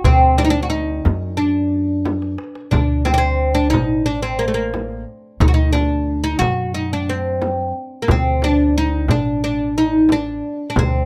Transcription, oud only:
0.05 0.38 C4 medium
0.38 0.44 D4 loud
0.45 0.50 D#4 medium
0.50 0.62 D4 loud
0.63 0.69 F#4 medium
0.70 1.37 D#4 medium
1.37 2.34 D4 medium
2.71 3.05 D4 medium
3.05 3.13 C4 medium
3.14 3.17 D4 medium
3.18 3.54 C4 medium
3.55 3.70 D4 medium
3.70 4.05 D#4 medium
4.06 4.22 D4 medium
4.22 4.40 C4 medium
4.39 4.46 A#3 medium
4.48 4.54 A3 medium
4.54 5.03 A#3 medium
5.41 5.47 D#4 medium
5.48 5.53 F#4 medium
5.54 5.72 D#4 medium
5.73 6.23 D4 medium
6.24 6.38 D#4 medium
6.39 6.74 F#4 loud
6.74 6.92 D#4 medium
6.93 7.09 D4 medium
7.09 7.72 C4 medium
8.02 8.09 A#3 medium
8.11 8.44 C4 medium
8.44 8.77 D4 loud
8.78 9.10 D#4 loud
9.11 9.43 D4 medium
9.44 9.75 D4 medium
9.78 10.11 D#4 medium
10.12 10.69 D4 medium
10.70 10.77 D4 medium
10.79 11.06 C4 medium

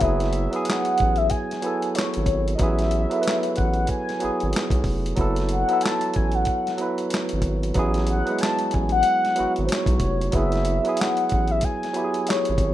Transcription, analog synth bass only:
0.02 0.48 F#1 loud
1.02 1.29 A1 medium
2.17 2.27 G#1 medium
2.27 2.56 G#1 medium
2.61 3.06 A1 loud
3.60 3.87 A1 medium
4.24 4.31 G#1 soft
4.43 4.53 G#1 medium
4.72 4.83 B1 medium
4.85 5.14 F1 medium
5.19 5.64 F#1 loud
6.18 6.45 A1 medium
7.33 7.43 G#1 medium
7.43 7.72 G#1 medium
7.77 8.22 A1 loud
8.75 9.03 A1 medium
9.40 9.47 G#1 soft
9.59 9.69 G#1 medium
9.88 10.00 B1 medium
10.01 10.30 F1 medium
10.34 10.80 F#1 loud
11.33 11.61 A1 medium
12.49 12.59 G#1 medium
12.59 12.73 G#1 medium

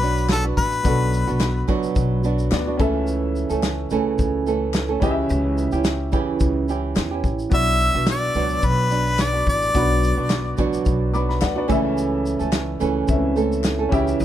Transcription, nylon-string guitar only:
0.02 0.45 F#3 medium
0.02 0.45 B3 medium
0.02 0.44 D4 medium
0.02 0.43 F#4 medium
0.44 0.84 B3 soft
0.44 0.84 D4 soft
0.44 0.85 F#4 medium
0.84 1.28 F#3 medium
0.84 1.28 B3 medium
0.84 1.27 D4 medium
0.84 1.26 F#4 medium
1.27 1.67 B3 medium
1.27 1.67 D4 medium
1.27 1.68 F#4 medium
1.68 2.24 B2 medium
1.68 2.23 F#3 medium
1.68 2.23 B3 medium
1.68 2.24 D4 medium
1.68 2.24 F#4 loud
2.24 2.67 F#3 medium
2.24 2.67 B3 medium
2.24 2.67 D4 medium
2.24 2.66 F#4 medium
2.67 2.80 B3 soft
2.67 2.80 D4 medium
2.67 2.80 F#4 medium
2.79 3.50 C#3 medium
2.79 3.91 E3 medium
2.79 3.51 A3 medium
2.79 3.50 C#4 medium
2.79 3.48 A4 loud
3.50 3.90 A3 soft
3.50 3.91 C#4 medium
3.50 3.90 A4 medium
3.91 4.46 C#3 medium
3.91 4.46 E3 medium
3.91 4.46 A3 medium
3.91 4.47 C#4 medium
3.91 4.47 A4 medium
4.46 4.90 E3 medium
4.46 4.90 A3 medium
4.46 4.89 C#4 medium
4.46 4.88 A4 medium
4.89 5.02 A3 medium
4.89 5.01 C#4 medium
4.89 5.02 A4 medium
5.01 5.73 C#3 medium
5.01 5.73 E3 medium
5.01 5.73 C#4 loud
5.01 5.72 E4 medium
5.01 5.71 G4 loud
5.72 6.11 C#4 medium
5.72 6.12 E4 medium
5.72 6.12 G4 medium
6.12 6.68 C#3 medium
6.12 6.67 E3 medium
6.12 6.68 C#4 medium
6.12 6.69 E4 medium
6.12 6.69 G4 medium
6.69 7.12 E3 medium
6.69 7.11 C#4 medium
6.69 7.11 E4 medium
6.69 7.10 G4 medium
7.11 7.52 C#4 medium
7.11 7.53 E4 medium
7.11 7.52 G4 medium
7.52 7.95 F#3 medium
7.52 7.96 B3 medium
7.52 7.94 D4 medium
7.52 7.93 F#4 medium
7.94 8.34 B3 soft
7.94 8.35 D4 medium
7.94 8.35 F#4 medium
8.35 8.91 B2 medium
8.35 8.89 F#3 medium
8.35 8.90 B3 medium
8.35 8.90 D4 medium
8.35 8.91 F#4 medium
8.90 9.34 F#3 medium
8.90 9.34 B3 medium
8.90 9.33 D4 medium
8.90 9.32 F#4 medium
9.33 9.74 B3 soft
9.33 9.74 D4 medium
9.33 9.74 F#4 medium
9.74 10.18 F#3 medium
9.74 10.18 B3 medium
9.74 10.17 D4 medium
9.74 10.16 F#4 medium
10.17 10.57 B3 medium
10.17 10.58 D4 medium
10.17 10.58 F#4 medium
10.58 11.14 B2 medium
10.58 11.12 F#3 medium
10.58 11.13 B3 medium
10.58 11.13 D4 medium
10.58 11.14 F#4 loud
11.13 11.57 F#3 medium
11.13 11.57 B3 medium
11.13 11.55 D4 medium
11.13 11.55 F#4 medium
11.56 11.68 B3 medium
11.56 11.68 D4 medium
11.56 11.69 F#4 medium
11.68 12.40 C#3 medium
11.68 12.80 E3 medium
11.68 12.40 A3 medium
11.68 12.40 C#4 medium
11.68 12.38 A4 loud
12.39 12.79 A3 medium
12.39 12.80 C#4 medium
12.39 12.80 A4 medium
12.80 13.36 C#3 medium
12.80 13.35 E3 medium
12.80 13.35 A3 medium
12.80 13.37 C#4 medium
12.80 13.36 A4 medium
13.36 13.79 E3 medium
13.36 13.79 A3 medium
13.36 13.79 C#4 medium
13.36 13.78 A4 medium
13.79 13.92 A3 soft
13.79 13.91 C#4 medium
13.79 13.92 A4 medium
13.92 14.24 C#3 medium
13.92 14.24 E3 medium
13.92 14.24 C#4 medium
13.92 14.24 E4 loud
13.92 14.24 G4 loud

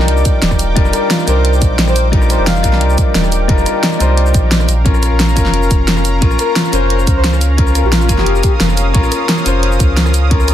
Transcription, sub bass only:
0.00 0.24 C2 loud
0.43 0.75 D#1 loud
0.77 0.92 F1 loud
1.28 1.61 C2 medium
1.62 2.37 A#1 medium
2.39 2.66 F1 loud
2.64 2.97 C2 loud
3.15 3.48 D#1 loud
3.49 3.65 F1 loud
4.00 4.33 C2 loud
4.35 4.67 A#1 loud
4.69 5.10 A#1 loud
5.12 5.38 A#1 medium
5.37 5.70 F1 medium
5.71 6.21 F1 medium
6.22 6.37 A#1 loud
6.73 7.06 F1 medium
7.07 7.83 C#2 medium
7.84 8.11 A#1 loud
8.10 8.42 F1 loud
8.61 8.93 F1 loud
8.95 9.10 A#1 loud
9.46 9.79 F1 loud
9.80 10.53 C#2 medium

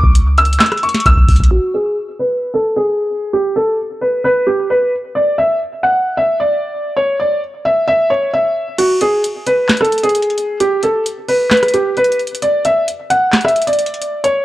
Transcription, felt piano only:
0.00 0.12 D6 medium
0.38 0.58 E6 medium
0.60 0.80 E6 loud
0.83 1.03 C#6 medium
1.06 1.49 E6 medium
1.51 1.71 F#4 medium
1.74 1.94 G#4 medium
2.19 2.51 B4 medium
2.54 2.74 A4 medium
2.76 3.30 G#4 medium
3.33 3.53 G4 medium
3.56 3.76 A4 medium
4.01 4.21 B4 medium
4.24 4.44 B4 medium
4.47 4.67 G4 medium
4.70 4.90 B4 medium
5.15 5.35 D5 medium
5.38 5.58 E5 medium
5.83 6.15 F#5 medium
6.17 6.37 E5 medium
6.40 6.93 D5 medium
6.96 7.17 C#5 medium
7.20 7.40 D5 medium
7.65 7.85 E5 medium
7.88 8.08 E5 medium
8.10 8.30 C#5 medium
8.33 8.76 E5 medium
8.78 8.98 F#4 medium
9.01 9.21 G#4 medium
9.47 9.79 B4 medium
9.81 10.01 A4 medium
10.03 10.57 G#4 medium
10.60 10.80 G4 medium
10.83 11.03 A4 medium
11.28 11.48 B4 medium
11.51 11.71 B4 loud
11.74 11.94 G4 medium
11.97 12.17 B4 medium
12.42 12.62 D5 medium
12.65 12.85 E5 medium
13.10 13.42 F#5 medium
13.45 13.64 E5 medium
13.67 14.20 D5 medium
14.24 14.44 C#5 medium

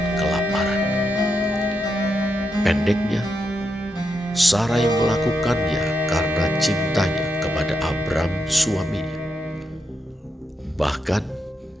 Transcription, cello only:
0.00 0.48 F3 medium
0.49 1.16 G3 medium
1.15 1.83 G#3 medium
1.83 2.51 G3 medium
2.52 3.21 G#3 medium
3.23 3.94 G3 medium
3.95 4.67 F3 medium
4.69 9.52 D#3 medium

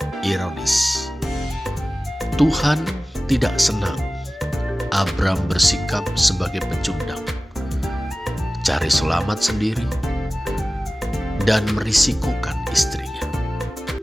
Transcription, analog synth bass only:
0.01 0.10 D2 medium
1.22 1.57 F1 loud
1.66 2.10 G1 medium
2.21 2.34 A1 medium
2.32 2.67 F1 loud
3.15 3.44 F1 medium
3.43 3.88 A#1 loud
3.86 4.30 C2 medium
4.41 4.50 D2 medium
4.53 4.88 A#1 loud
5.35 5.57 D2 medium
5.63 5.98 G1 loud
6.06 6.50 A1 loud
6.61 6.71 A#1 loud
6.73 7.08 G1 loud
7.56 8.13 C2 medium
8.27 8.71 A#1 loud
8.82 8.91 C2 loud
8.93 9.28 C2 loud
9.76 9.98 C2 medium
10.03 10.38 F1 loud
10.47 10.91 G1 loud
11.02 11.15 A1 medium
11.13 11.48 F1 loud
11.96 12.25 F1 medium
12.23 12.68 A#1 loud
12.67 13.11 C2 medium
13.22 13.31 D2 medium
13.33 13.68 A#1 loud

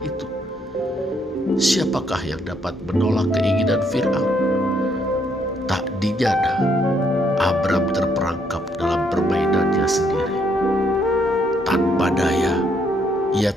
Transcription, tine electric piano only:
0.75 0.97 G4 medium
0.75 0.96 C5 medium
0.98 1.11 G4 medium
0.98 1.10 C#5 medium
1.12 1.34 D#4 medium
1.12 1.33 A4 medium
1.35 1.69 C#4 medium
1.35 1.69 G4 medium
1.46 1.93 G3 medium
1.46 1.93 C4 medium
1.46 1.94 E4 medium
1.46 1.94 F4 medium
1.46 1.94 A4 medium
2.92 3.66 G2 medium
2.92 3.67 A#3 medium
2.92 3.67 C4 medium
2.92 3.67 D4 medium
2.92 3.68 F4 medium
2.92 3.68 A4 loud
4.02 4.31 G3 medium
4.02 4.32 C4 medium
4.02 4.32 D4 medium
4.02 4.33 E4 medium
4.02 4.33 A#4 medium
4.39 4.85 G3 medium
4.39 4.86 C4 medium
4.39 4.86 D4 medium
4.39 4.87 E4 medium
4.39 4.87 A#4 medium
6.58 7.33 C#3 medium
6.58 7.32 G3 medium
6.58 7.33 C4 medium
6.58 7.34 F4 medium
6.58 7.34 A4 medium
7.68 8.24 G3 medium
7.68 8.24 C4 medium
7.68 8.25 E4 medium
7.68 8.25 F4 medium
7.68 8.26 A4 medium
9.14 9.50 G3 medium
9.14 9.51 B3 medium
9.14 9.51 D4 medium
9.14 9.52 F4 medium
9.14 9.53 A4 medium
9.51 9.80 G3 medium
9.51 9.81 B3 medium
9.51 9.81 D4 medium
9.51 9.81 F4 medium
9.51 9.82 A4 medium
10.60 10.90 G3 medium
10.60 10.90 C4 medium
10.60 10.91 D4 medium
10.60 10.91 E4 soft
10.60 10.91 A#4 medium
11.71 12.76 G3 medium
11.71 12.76 C4 medium
11.71 12.76 C#4 medium
11.71 12.77 F4 medium
11.71 12.77 A4 medium

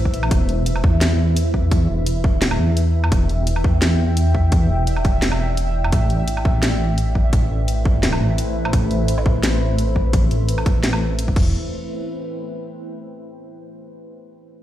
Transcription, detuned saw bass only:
0.00 0.12 A1 loud
0.14 0.30 A1 loud
0.31 0.82 E1 loud
0.84 1.88 E2 loud
1.89 2.38 E1 medium
2.38 2.58 D#1 medium
2.59 3.11 E2 loud
3.12 3.63 E1 loud
3.64 4.68 E2 loud
4.70 5.21 E1 medium
5.22 5.91 E1 loud
5.93 6.44 A1 loud
6.45 7.49 A1 medium
7.50 8.19 A1 medium
8.21 8.72 A1 loud
8.73 9.25 A1 loud
9.26 10.30 A1 loud
10.31 11.35 A1 loud
11.36 11.53 E1 medium

